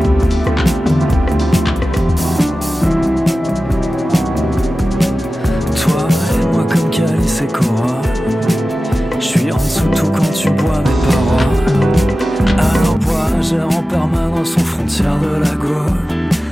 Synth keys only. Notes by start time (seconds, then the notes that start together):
Already playing: A3 C4 E4 F4 G4
0.46 A3 C4 E4 F4 A4
1.00 A3 C4 E4 F4 G4
1.39 A3 C4 E4 F4 G4
2.18 C#3 G#3 B3 D#4
2.23 E4 F#4
4.08 G#2 A#3 B3 C#4
4.12 D#4 F#4
6.51 F#2 A3 B3 C#4
6.56 E4 G#4
8.40 D3 A3 C4 E4
8.45 F4 G4
10.85 B3 D#4 E4 F#4 G#4
11.26 B3 D#4 E4 F#4 B4
11.81 B3 D#4 E4 F#4 B4
12.20 B3 D#4 E4 F#4 B4
12.74 B3 C#4 D#4 F#4 A#4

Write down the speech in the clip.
De la Gaule.